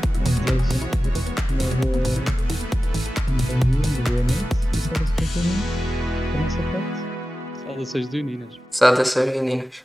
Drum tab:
CC |----------------|----------------|--------------x-|----------------|
HH |xxoxxxoxxxoxxxox|xxoxxxoxxxoxxxox|xxoxxxoxxxoxxx--|----------------|
CP |----x-------x---|----x-------x---|----x-------x---|----------------|
BD |o---o---o---o---|o---o---o---o---|o---o---o---o-o-|----------------|

CC |----------------|
HH |----------------|
CP |----------------|
BD |----------------|